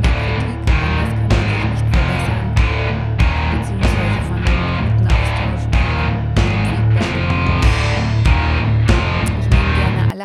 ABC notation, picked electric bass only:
X:1
M:4/4
L:1/8
Q:1/4=95
K:Dm
V:1 name="Picked electric bass" clef=bass
D,,, D,,, _E,,, D,,, ^G,,, D,,, F,,, D,,, | D,,, D,,, _E,,, D,,, ^G,,, D,,, F,,, D,,, | D,,, D,,, _E,,, D,,, ^G,,, D,,, F,,,2 | D,,, D,,, _E,,, D,,, F,,, D,,, E,,, D,,, |]